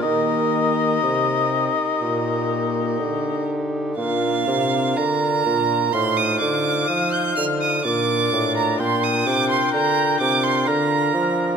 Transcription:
<<
  \new Staff \with { instrumentName = "Violin" } { \time 4/4 \key ees \major \tempo 4 = 62 bes'2.~ bes'8 r8 | \key bes \major f''4 bes''4 c'''16 ees'''16 d'''8 ees'''16 g'''16 f'''16 ees'''16 | d'''8. bes''16 c'''16 ees'''16 d'''16 c'''16 bes''8 d'''16 c'''16 bes''4 | }
  \new Staff \with { instrumentName = "Oboe" } { \time 4/4 \key ees \major ees''2.~ ees''8 r8 | \key bes \major r2 f''2 | d''4 g''2 f''4 | }
  \new Staff \with { instrumentName = "Pipe organ" } { \time 4/4 \key ees \major <bes ees' g'>1 | \key bes \major <d' f' bes'>2 <ees' f' c''>2 | <d' f' bes'>1 | }
  \new Staff \with { instrumentName = "Pipe organ" } { \clef bass \time 4/4 \key ees \major ees4 c8 r8 bes,4 d4 | \key bes \major bes,8 c8 d8 bes,8 a,8 d8 f8 d8 | bes,8 a,8 bes,8 c8 d8 c8 d8 f8 | }
  \new Staff \with { instrumentName = "Bassoon" } { \clef bass \time 4/4 \key ees \major ees4 c8 r8 bes,4 d4 | \key bes \major bes,8 c8 d8 bes,8 a,8 d8 f8 d8 | bes,8 a,8 bes,8 c8 d8 c8 d8 f8 | }
>>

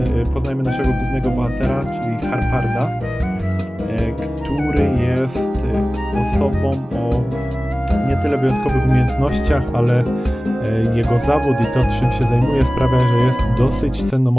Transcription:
<<
  \new Staff \with { instrumentName = "Flute" } { \time 4/4 \key f \minor \tempo 4 = 153 r4. g''4. f''8 ees''8 | g''8 f''4 g''4. f''8 ees''8 | ges''8 fes''4 r4. bes''8 ges''8 | f''8 ees''8 r2 bes''8 aes''8 |
f''8 ees''8 r4. e''8 e''8 f''8~ | f''4. aes''8 g''8 g''8 f''8 ees''8~ | ees''8 r2. r8 | f''8 aes''4 bes''8 aes''8 aes''8 aes''8 bes''8 |
ces'''2. r4 | }
  \new Staff \with { instrumentName = "Alto flute" } { \time 4/4 \key f \minor r1 | r1 | r1 | r1 |
r1 | aes'1 | bes'2 c''2 | des''2.~ des''8 r8 |
des''2.~ des''8 r8 | }
  \new Staff \with { instrumentName = "Accordion" } { \time 4/4 \key f \minor << { r1 | f'1 | r1 | g'1~ |
g'2 e'2 | g''1 | ges'2 fis'2 | f'1~ |
f'1 | } \\ { r1 | d'1 | bes1 | ees'1~ |
ees'2 r2 | ees'1 | des'2 c'2 | des'1 |
des'1 | } >> }
  \new Staff \with { instrumentName = "Accordion" } { \clef bass \time 4/4 \key f \minor << { r1 | g1 | aes1 | aes1~ |
aes2 bes2 | aes1~ | aes1 | bes1 |
ces'1 | } \\ { r1 | r1 | r1 | f1~ |
f2 r2 | ees1~ | ees2 d2 | r1 |
r1 | } >> }
  \new Staff \with { instrumentName = "Nylon-string guitar" } { \time 4/4 \key f \minor << { <f b ees'>4. <f ces' ees'>4. <f ces' ees'>4 | <g d' f'>4. <g d' f'>4 <g d' f'>4 <e bes>8~ | <e bes>4. <fes bes ees'>4 <fes bes ees'>4. | <aes ees' g'>4 r8 <aes ees' g'>4 <aes ees' g'>4 <aes ees' g'>8 |
<aes ees' g'>4 r8 <e bes des'>4 <e bes des'>4. | <aes ees'>4. <aes ees'>4 <aes ees'>4 <aes des' ges'>8~ | <aes des' ges'>4. <aes c' ges'>4 <gis c' fis'>4 <f bes ees'>8~ | <f bes ees'>4. <f bes ees'>4 <f bes ees'>4 <f b ees'>8~ |
<f b ees'>4. <f ces' ees'>4 <f ces' ees'>4 <g d' f'>8 | } \\ { des2 aes,2 | ees2 bes,2 | ges,2 des2 | f2 c2 |
f2 c2 | f2 c2 | ees2 d2 | des2 aes,2 |
des2 aes,2 | } >> }
  \new Staff \with { instrumentName = "Upright bass" } { \clef bass \time 4/4 \key f \minor des,8 des,8 r4 aes,,2 | ees,8 ees,8 r4 bes,,2 | ges,8 ges,8 r4 des,2 | f,8 f,8 r4 c,2 |
f,8 f,8 r4 c,2 | f,8 f,8 r4 c,2 | ees,8 ees,8 r4 d,2 | des,8 des,8 r4 aes,,2 |
des,8 des,8 r4 aes,,2 | }
  \new DrumStaff \with { instrumentName = "Drums" } \drummode { \time 4/4 <hh bd>8 hh8 <hh ss>8 <hh bd>8 <hh bd ss>8 hh8 hh8 <hh bd>8 | <hh bd ss>8 hh8 hh8 <hh bd ss>8 <hh bd>8 hh8 <hh ss>8 <hh bd>8 | <hh bd>8 hh8 <hh ss>8 <hh bd>8 <hh bd ss>8 hh8 hh8 <hh bd>8 | <hh bd ss>8 hh8 hh8 <hh bd ss>8 <hh bd>8 hh8 <hh ss>8 <hh bd>8 |
<hh bd>8 hh8 <hh ss>8 <hh bd>8 <hh bd ss>8 hh8 hh8 <hh bd>8 | <hh bd ss>8 hh8 hh8 <hh bd ss>8 <hh bd>8 hh8 <hh ss>8 <hh bd>8 | <hh bd>8 hh8 <hh ss>8 <hh bd>8 <hh bd ss>8 hh8 hh8 <hh bd>8 | <hh bd ss>8 hh8 hh8 <hh bd ss>8 <hh bd>8 hh8 <hh ss>8 <hh bd>8 |
<hh bd>8 hh8 <hh ss>8 <hh bd>8 <hh bd ss>8 hh8 hh8 <hh bd>8 | }
>>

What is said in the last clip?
e, poznajmy naszego głównego bohatera, czyli Harparda, e, który jest e, osobą o nie tyle wyjątkowych umiejętnościach, ale jego zawód i to, czym się zajmuje, sprawia, że jest dosyć cenną